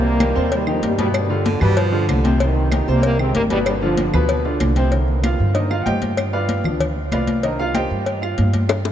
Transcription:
Already playing: upright bass C2, grand piano C3 C4 C5, trombone section G3 A#3
0.04 high conga
0.19 grand piano D#3 D#4 G4, cowbell, high conga, claves
0.35 upright bass D#2, grand piano C3 C4 C5, high conga
0.52 trombone section D#3 G3, cowbell, high conga
0.67 trombone section D3 F3, grand piano D#3 D#4 G4, high conga, claves
0.82 upright bass G2, trombone section D#3 G3, cowbell, high conga
0.98 grand piano B2 B3 B4, trombone section D#3 G3, cowbell, high conga
1.14 trombone section D3 G3, cowbell, high conga, claves
1.30 grand piano D3 D4 F4, high conga
1.45 baritone saxophone D3, cowbell, high conga
1.61 upright bass G2, grand piano B2 B3 B4, baritone saxophone G3, high conga, low conga, claves
1.77 baritone saxophone F3, cowbell, high conga
1.92 grand piano D3 D4 F4, high conga
2.08 upright bass C2, baritone saxophone D3, cowbell, high conga, claves
2.24 grand piano C3 C4 C5, cowbell, high conga
2.39 grand piano C3 C4 C5, trombone section C3 D#3, cowbell, high conga
2.56 high conga
2.72 grand piano D#3 D#4 G4, cowbell, high conga, claves
2.87 upright bass C2, grand piano C3 C4 C5, trombone section G3 A#3, high conga
3.03 trombone section G3 A#3, cowbell, high conga
3.19 grand piano D#3 D#4 G4, trombone section G#3 C4, high conga, claves
3.34 upright bass G1, trombone section G3 A#3, cowbell, high conga
3.50 grand piano B2 B3 B4, trombone section D#3 G3, cowbell, high conga
3.66 trombone section D3 G3, cowbell, high conga, claves
3.82 grand piano D3 D4 F4, trombone section D3 F3, high conga
3.97 cowbell, high conga
4.13 upright bass D2, grand piano B2 B3 B4, high conga, low conga, claves
4.29 cowbell, high conga
4.45 grand piano D3 D4 F4, high conga
4.60 upright bass C2, cowbell, high conga, claves
4.76 grand piano C3 C4 C5, cowbell, high conga
4.92 grand piano D3 D#3 A#3, cowbell, high conga
5.08 high conga
5.23 grand piano F4 F5, cowbell, high conga, claves
5.39 upright bass G2, high conga
5.54 grand piano D#3 A#3 D4 D#4 A#4 C5 D#5, cowbell, high conga
5.70 grand piano F4 F5, high conga, claves
5.82 grand piano F#5
5.86 upright bass G2, grand piano G4 C5 D#5 G5, cowbell, high conga
6.02 cowbell, high conga
6.17 cowbell, high conga, claves
6.33 grand piano F4 B4 D5 F5, high conga
6.49 cowbell, high conga
6.64 upright bass D2, grand piano F3 B3 D4, high conga, low conga, claves
6.80 cowbell, high conga, low conga
6.96 high conga
7.12 upright bass C2, grand piano F4 B4 D5 F5, cowbell, high conga, claves
7.27 cowbell, high conga
7.43 grand piano D#3 A#3 D4 D#4 A#4 C5 D#5, cowbell, high conga
7.59 grand piano F4 F5, high conga
7.75 grand piano G4 C5 D#5 G5, cowbell, high conga, claves
7.91 upright bass G2, high conga
8.06 cowbell, high conga
8.22 grand piano F4 F5, high conga, claves
8.38 upright bass G2, cowbell, high conga
8.53 cowbell, high conga
8.69 cowbell, high bongo, claves
8.85 high bongo, high conga

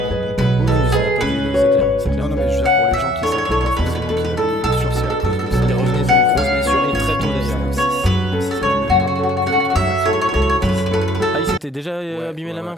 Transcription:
Already playing: mandolin B4, nylon-string guitar D#5
0.10 upright bass F#2, nylon-string guitar G#4 B4 D#5
0.38 upright bass B1, nylon-string guitar F#3, mandolin B4
0.66 nylon-string guitar G#4 B4 D#5, mandolin A4
0.92 mandolin G#4, nylon-string guitar G#4 B4 D#5
1.21 upright bass C#2, nylon-string guitar C#4, mandolin B4
1.54 nylon-string guitar F#4 B4 C#5
1.78 upright bass G#1, nylon-string guitar F#4 B4 C#5
2.05 upright bass C#2, nylon-string guitar C#4
2.37 nylon-string guitar B4 C#5 F5
2.64 nylon-string guitar B4 C#5 F5, mandolin F#5
2.91 upright bass E2, nylon-string guitar E3, mandolin E5
3.22 nylon-string guitar D4 E4 A4, mandolin C#5
3.32 mandolin C#5
3.38 mandolin C#5
3.45 upright bass B1, mandolin C#5
3.50 nylon-string guitar D4 E4 A4, mandolin C#5
3.61 mandolin C#5
3.66 mandolin C#5
3.76 upright bass E2, nylon-string guitar B2, mandolin B4
3.87 mandolin B4
3.95 mandolin B4
4.02 mandolin B4
4.09 nylon-string guitar D4 E4 A4, mandolin B4
4.17 mandolin B4
4.25 mandolin B4
4.36 nylon-string guitar D4 E4 A4, mandolin A4
4.64 upright bass B1, nylon-string guitar B2, mandolin A4
4.72 mandolin A4
4.80 mandolin A4
4.90 nylon-string guitar B3, mandolin A4
4.95 nylon-string guitar D4 F#4, mandolin A4
5.04 mandolin A4
5.10 mandolin A4
5.20 upright bass F#2, mandolin A4
5.24 nylon-string guitar B3 D4 F#4, mandolin A4
5.33 mandolin A4
5.39 mandolin A4
5.46 mandolin A4
5.51 upright bass B1, nylon-string guitar F#3, mandolin A4
5.62 mandolin A4
5.68 mandolin A4
5.78 nylon-string guitar B3, mandolin A4
5.83 nylon-string guitar D4 F#4, mandolin A4
5.94 mandolin A4
6.08 nylon-string guitar B3 D4 F#4, mandolin F#5
6.35 upright bass C#2, nylon-string guitar C#3, mandolin F5
6.66 nylon-string guitar B3 C#4 F4, mandolin C#5
6.91 upright bass G#1, nylon-string guitar B3 C#4 F4, mandolin C#5
7.19 upright bass C#2, nylon-string guitar G#3
7.23 mandolin B4
7.49 nylon-string guitar B3 C#4 F4
7.76 nylon-string guitar B3 C#4 F4, mandolin C#5
8.03 upright bass F#2, nylon-string guitar F#3, mandolin B4
8.32 nylon-string guitar C#4 F#4 A4
8.51 mandolin A4
8.60 upright bass C#2, nylon-string guitar C#4 F#4 A4, mandolin C#5
8.88 upright bass F#2, nylon-string guitar C#3, mandolin F#4
9.00 mandolin F#4
9.07 mandolin F#4
9.15 nylon-string guitar C#4 F#4 A4, mandolin F#4
9.23 mandolin F#4
9.29 mandolin F#4
9.37 mandolin F#4
9.46 nylon-string guitar C#4 F#4 A4, mandolin F#4 F#5
9.52 mandolin F#4
9.60 mandolin F#4
9.70 mandolin F#4
9.75 upright bass F#2, nylon-string guitar F#3, mandolin E5
10.05 nylon-string guitar E4 F#4 A4, mandolin C#5
10.13 mandolin C#5
10.21 mandolin C#5
10.29 nylon-string guitar E4, mandolin C#5
10.33 upright bass C#2, nylon-string guitar F#4 A4, mandolin C#5
10.42 mandolin C#5
10.50 mandolin C#5
10.61 upright bass F#2, nylon-string guitar C#3, mandolin B4
10.69 mandolin B4
10.78 mandolin B4
10.86 mandolin B4
10.91 nylon-string guitar E4 F#4 A4, mandolin B4
11.01 mandolin B4
11.08 mandolin B4
11.15 mandolin B4
11.20 nylon-string guitar E4 F#4 A4, mandolin A4
11.47 upright bass F#2, nylon-string guitar F#3, mandolin A4

